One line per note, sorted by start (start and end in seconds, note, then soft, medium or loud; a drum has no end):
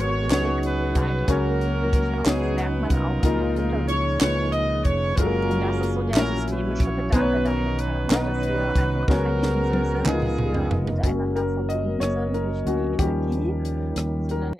0.00 0.31 G#1 loud
0.00 0.27 G#2 medium
0.00 0.30 G#3 medium
0.00 0.33 G#3 medium
0.00 0.30 B3 medium
0.00 0.30 F#4 medium
0.00 0.32 F#4 medium
0.00 0.30 A#4 medium
0.00 0.32 A#4 medium
0.00 0.31 C#5 medium
0.30 0.92 C#2 loud
0.30 1.27 F#3 medium
0.30 0.95 B3 medium
0.30 1.27 C#4 medium
0.30 1.24 C#4 medium
0.30 1.28 D#4 medium
0.30 0.95 D#4 medium
0.30 0.96 F#4 medium
0.30 1.25 F#4 medium
0.30 1.25 G#4 medium
0.30 1.28 B4 medium
0.30 0.62 C#5 medium
0.30 0.96 C#5 medium
0.30 snare loud
0.30 clap medium
0.30 closed hi-hat medium
0.63 0.94 B4 medium
0.63 closed hi-hat medium
0.95 1.25 C2 medium
0.95 1.27 B4 medium
0.95 kick medium
0.95 closed hi-hat medium
1.27 2.21 C#2 medium
1.27 2.22 C#3 medium
1.27 2.23 F#3 medium
1.27 1.92 A#3 medium
1.27 2.25 A#3 medium
1.27 1.93 C#4 medium
1.27 2.23 C#4 medium
1.27 2.22 C#4 medium
1.27 2.22 F#4 medium
1.27 1.93 F#4 medium
1.27 2.26 A#4 medium
1.27 1.93 C#5 medium
1.27 kick loud
1.27 closed hi-hat medium
1.61 closed hi-hat soft
1.93 kick medium
1.93 closed hi-hat medium
2.24 2.86 C#2 medium
2.24 3.22 F#3 medium
2.24 2.90 B3 medium
2.24 3.23 B3 medium
2.24 3.19 B3 medium
2.24 3.21 C#4 medium
2.24 3.19 C#4 medium
2.24 3.22 D#4 soft
2.24 2.90 D#4 medium
2.24 2.90 F#4 medium
2.24 2.58 G#4 medium
2.24 2.90 C#5 medium
2.24 snare loud
2.24 clap medium
2.24 closed hi-hat medium
2.58 2.91 B4 medium
2.58 closed hi-hat medium
2.90 3.20 C2 medium
2.90 3.84 D#4 medium
2.90 3.84 F4 medium
2.90 3.55 A#4 medium
2.90 kick medium
2.90 closed hi-hat medium
3.22 4.16 C#2 medium
3.22 3.87 A#2 medium
3.22 4.17 C#3 medium
3.22 3.30 D#3 medium
3.22 5.14 C#4 medium
3.22 5.14 D#4 medium
3.22 3.88 D#4 medium
3.22 3.88 F4 medium
3.22 5.14 G#4 medium
3.22 3.88 A#4 medium
3.22 kick medium
3.22 closed hi-hat medium
3.29 5.17 F3 medium
3.56 3.86 A#4 medium
3.56 closed hi-hat soft
3.88 4.18 C#5 medium
3.88 closed hi-hat medium
4.20 4.82 C#2 medium
4.20 4.85 A#2 medium
4.20 4.85 D#4 medium
4.20 4.85 F4 medium
4.20 4.86 B4 medium
4.20 4.50 C#5 medium
4.20 snare loud
4.20 clap medium
4.20 closed hi-hat medium
4.52 4.83 D#5 medium
4.52 closed hi-hat medium
4.84 5.15 F1 medium
4.84 5.17 C#5 medium
4.84 kick medium
4.84 closed hi-hat medium
5.17 6.15 F#1 loud
5.17 6.15 F#3 medium
5.17 5.83 F#3 medium
5.17 5.82 G#3 medium
5.17 6.15 A#3 medium
5.17 6.11 C#4 medium
5.17 6.11 F4 medium
5.17 6.15 F4 medium
5.17 5.83 F4 medium
5.17 6.15 G#4 medium
5.17 5.25 A4 medium
5.17 5.88 A#4 medium
5.17 kick loud
5.17 closed hi-hat medium
5.26 5.87 A#4 medium
5.51 closed hi-hat soft
5.83 closed hi-hat medium
6.14 6.76 A#1 medium
6.14 7.09 A#2 medium
6.14 7.13 E3 medium
6.14 6.22 G#3 soft
6.14 6.22 A3 medium
6.14 7.12 C#4 medium
6.14 7.09 C#4 medium
6.14 7.09 E4 medium
6.14 6.80 E4 medium
6.14 7.13 F#4 medium
6.14 6.81 F#4 medium
6.14 6.45 A#4 medium
6.14 6.81 C#5 medium
6.14 snare loud
6.14 clap medium
6.14 closed hi-hat medium
6.22 7.16 F#3 medium
6.22 6.83 C#4 medium
6.48 6.81 B4 medium
6.48 closed hi-hat medium
6.80 7.10 A#1 medium
6.80 7.11 C#5 medium
6.80 kick medium
6.80 closed hi-hat medium
7.12 8.06 B1 loud
7.12 8.07 B2 medium
7.12 9.04 D#3 medium
7.12 9.04 B3 medium
7.12 7.77 B3 medium
7.12 9.04 C#4 medium
7.12 7.78 D#4 medium
7.12 8.07 D#4 medium
7.12 8.07 F#4 medium
7.12 7.46 B4 medium
7.12 7.20 C5 medium
7.12 9.04 C#5 medium
7.12 7.78 A#5 medium
7.12 kick loud
7.12 closed hi-hat medium
7.21 7.82 C#5 medium
7.45 7.78 A#4 medium
7.45 closed hi-hat soft
7.78 8.09 B4 medium
7.78 closed hi-hat medium
8.10 8.71 B1 medium
8.10 8.75 B3 medium
8.10 8.75 D#4 medium
8.10 9.04 D#4 medium
8.10 9.04 F#4 medium
8.10 9.04 B4 medium
8.10 8.76 D#5 medium
8.10 8.76 A#5 medium
8.10 snare loud
8.10 clap medium
8.10 closed hi-hat medium
8.43 closed hi-hat medium
8.75 9.05 C2 medium
8.75 kick medium
8.75 closed hi-hat medium
9.08 10.02 C#2 medium
9.08 10.02 C#3 medium
9.08 10.06 F#3 medium
9.08 9.73 B3 medium
9.08 10.05 B3 medium
9.08 10.06 C#4 medium
9.08 9.73 F#4 medium
9.08 10.02 F#4 medium
9.08 10.06 G#4 medium
9.08 9.73 G#4 medium
9.08 10.06 A#4 medium
9.08 9.74 C#5 medium
9.08 kick loud
9.08 snare medium
9.43 snare medium
9.73 high tom medium
10.05 10.67 C#2 medium
10.05 11.00 C#3 medium
10.05 11.03 F3 medium
10.05 10.70 B3 medium
10.05 11.03 B3 medium
10.05 11.00 B3 medium
10.05 11.03 D#4 medium
10.05 10.13 D#4 soft
10.05 11.00 F4 medium
10.05 10.79 G#4 medium
10.05 11.03 A#4 medium
10.05 10.71 A#4 medium
10.05 10.71 D#5 medium
10.05 clap medium
10.05 mid tom medium
10.12 10.74 F4 medium
10.22 mid tom medium
10.38 mid tom medium
10.54 floor tom medium
10.71 11.01 F1 medium
10.71 floor tom loud
10.87 floor tom medium
11.03 11.97 F#1 medium
11.03 12.95 F#3 medium
11.03 11.98 F#3 soft
11.03 12.95 A#3 medium
11.03 11.98 A#3 soft
11.03 12.95 C#4 medium
11.03 11.98 C#4 soft
11.03 12.95 A#4 medium
11.03 kick medium
11.03 closed hi-hat medium
11.36 11.69 A#4 medium
11.36 closed hi-hat soft
11.69 12.02 D#5 medium
11.69 closed hi-hat medium
12.00 12.62 F#1 medium
12.00 12.31 C#5 medium
12.00 cross-stick medium
12.00 closed hi-hat medium
12.34 12.68 A#4 medium
12.34 closed hi-hat soft
12.66 12.96 D2 medium
12.66 12.96 F#3 soft
12.66 12.97 A#3 soft
12.66 12.96 C#4 soft
12.66 13.00 F#4 medium
12.66 closed hi-hat medium
12.99 13.93 D#2 medium
12.99 13.93 F3 soft
12.99 13.93 G3 soft
12.99 14.53 G3 medium
12.99 13.93 C#4 soft
12.99 14.53 C#4 soft
12.99 14.53 D#4 medium
12.99 13.29 G4 medium
12.99 13.06 G#4 medium
12.99 kick medium
12.99 closed hi-hat medium
13.07 14.53 A#4 medium
13.32 closed hi-hat soft
13.65 closed hi-hat medium
13.96 14.53 D#2 medium
13.96 cross-stick medium
13.96 closed hi-hat medium
14.29 14.53 A#4 medium
14.29 closed hi-hat soft